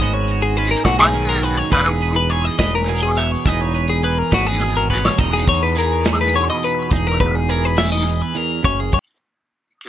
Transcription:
0.00 0.75 G#1 medium
0.00 1.69 G#2 medium
0.00 0.57 G#3 medium
0.00 1.71 B3 medium
0.00 0.57 C#4 soft
0.00 0.31 F#4 medium
0.00 0.14 D#5 medium
0.14 0.42 C#5 medium
0.28 0.85 F#4 soft
0.28 closed hi-hat soft
0.42 0.57 G#4 medium
0.56 1.70 G#3 medium
0.56 1.13 C#4 soft
0.56 0.71 B4 medium
0.56 closed hi-hat soft
0.71 0.84 A#4 medium
0.85 1.61 B1 medium
0.85 0.99 F#4 medium
0.85 kick medium
0.85 snare medium
0.85 closed hi-hat medium
0.99 1.28 G#4 medium
0.99 1.43 G#4 soft
1.13 1.69 D#3 medium
1.13 1.72 C#4 soft
1.13 closed hi-hat soft
1.29 1.43 A#4 medium
1.43 1.72 F#4 soft
1.43 1.57 B4 medium
1.43 closed hi-hat medium
1.57 1.72 C#5 medium
1.70 2.48 E1 medium
1.70 3.46 E2 medium
1.70 2.29 E3 medium
1.70 3.47 D#4 medium
1.70 2.30 G#4 medium
1.70 1.87 B4 medium
1.70 2.02 B4 medium
1.70 kick loud
1.70 closed hi-hat medium
1.87 2.16 G#4 medium
2.01 2.59 B4 medium
2.01 closed hi-hat soft
2.16 2.30 B4 medium
2.30 3.46 E3 medium
2.30 2.89 G#4 soft
2.30 2.45 C#5 medium
2.30 closed hi-hat soft
2.45 2.58 D#5 medium
2.59 3.35 E1 medium
2.59 3.17 B4 medium
2.59 2.73 D#5 medium
2.59 kick medium
2.59 snare medium
2.59 closed hi-hat medium
2.75 3.02 A#4 medium
2.88 3.46 B2 medium
2.88 3.48 G#4 medium
2.88 closed hi-hat medium
3.03 3.17 G#4 medium
3.17 3.42 C#5 medium
3.17 3.32 E5 medium
3.17 closed hi-hat medium
3.32 3.47 C#5 medium
3.45 4.21 E1 medium
3.45 5.17 E2 medium
3.45 4.01 E3 medium
3.45 5.16 D#4 medium
3.45 4.02 G#4 soft
3.45 3.73 B4 medium
3.45 3.61 D#5 medium
3.45 kick medium
3.45 closed hi-hat medium
3.61 3.89 C#5 medium
3.74 4.31 B4 soft
3.74 closed hi-hat medium
3.90 4.04 G#4 medium
4.03 5.74 E3 soft
4.03 4.60 G#4 soft
4.03 4.19 B4 medium
4.03 closed hi-hat medium
4.19 4.33 A#4 medium
4.32 5.08 G#1 medium
4.32 4.47 F#4 medium
4.32 4.89 B4 soft
4.32 kick medium
4.32 snare medium
4.32 closed hi-hat medium
4.47 4.76 G#4 medium
4.60 5.18 B2 medium
4.60 5.15 G#4 medium
4.60 closed hi-hat soft
4.77 4.90 A#4 medium
4.90 5.05 B4 medium
4.90 5.15 C#5 soft
4.90 kick soft
5.05 5.19 C#5 medium
5.05 snare medium
5.18 5.44 E1 medium
5.18 6.91 E2 medium
5.18 6.06 D#4 medium
5.18 5.33 D#5 medium
5.18 kick loud
5.18 crash loud
5.33 5.48 G#4 medium
5.47 6.49 E2 medium
5.47 5.63 C#5 medium
5.47 kick medium
5.47 closed hi-hat medium
5.63 5.77 B4 medium
5.75 7.49 E3 medium
5.75 7.49 G#4 medium
5.75 6.08 A#4 medium
5.75 closed hi-hat medium
6.05 6.89 D#4 medium
6.05 6.21 G#4 medium
6.05 snare loud
6.05 closed hi-hat medium
6.21 6.35 B4 medium
6.34 6.92 B2 medium
6.34 6.49 C#5 medium
6.34 closed hi-hat medium
6.50 6.64 D#5 medium
6.63 6.93 B4 medium
6.63 closed hi-hat medium
6.91 7.17 E1 medium
6.91 8.34 E2 medium
6.91 8.62 D#4 medium
6.91 7.07 G#4 medium
6.91 kick loud
6.91 closed hi-hat medium
7.07 7.20 A#4 medium
7.19 8.21 E1 medium
7.19 7.35 B4 medium
7.19 kick medium
7.19 closed hi-hat medium
7.35 7.50 G#4 medium
7.49 8.99 E3 medium
7.49 8.66 G#4 medium
7.49 7.65 A#4 medium
7.49 closed hi-hat medium
7.65 7.79 B4 medium
7.77 7.92 E5 medium
7.77 snare loud
7.77 closed hi-hat medium
7.92 8.22 D#5 medium
8.07 closed hi-hat medium
8.22 8.37 B4 medium
8.35 8.63 E2 medium
8.35 8.65 A#4 medium
8.35 closed hi-hat medium
8.63 8.90 F#1 medium
8.63 8.99 F#2 medium
8.63 8.99 C#4 medium
8.63 8.79 C#5 medium
8.63 kick loud
8.63 closed hi-hat medium
8.80 8.94 G#4 medium
8.92 8.99 F#2 medium
8.92 8.99 C#5 medium
8.92 kick medium
8.92 closed hi-hat medium

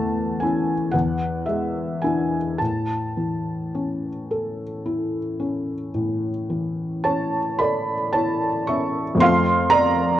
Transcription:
0.00 0.90 E2 soft
0.00 0.73 A3 soft
0.00 0.41 A5 medium
0.40 0.90 C#4 soft
0.40 0.90 E4 soft
0.40 0.92 G#5 medium
0.92 2.56 E2 medium
0.92 1.46 F#5 medium
1.46 2.38 G#3 soft
1.46 2.02 E5 medium
2.02 2.57 D4 soft
2.02 2.57 E4 soft
2.02 2.59 G#5 medium
2.58 5.91 A2 soft
2.58 7.02 A5 medium
3.17 4.08 E3 soft
3.75 4.63 C#4 soft
4.31 5.18 A4 soft
4.86 5.72 E4 soft
5.40 6.28 C#4 soft
5.94 9.18 A2 soft
6.50 7.39 E3 soft
7.04 7.92 C#4 soft
7.04 7.56 C#5 medium
7.04 7.59 A5 medium
7.58 8.47 A4 soft
7.58 8.10 D5 medium
7.58 8.13 B5 medium
8.13 9.02 E4 soft
8.13 8.65 C#5 soft
8.13 8.68 A5 medium
8.67 9.22 C#4 soft
8.67 9.18 E5 medium
8.67 9.21 C#6 medium
9.15 10.19 F2 medium
9.15 10.19 A3 medium
9.19 10.19 C4 soft
9.19 10.19 F4 medium
9.19 9.68 F5 medium
9.19 9.71 C6 loud
9.70 10.17 D5 medium
9.70 10.19 A#5 loud

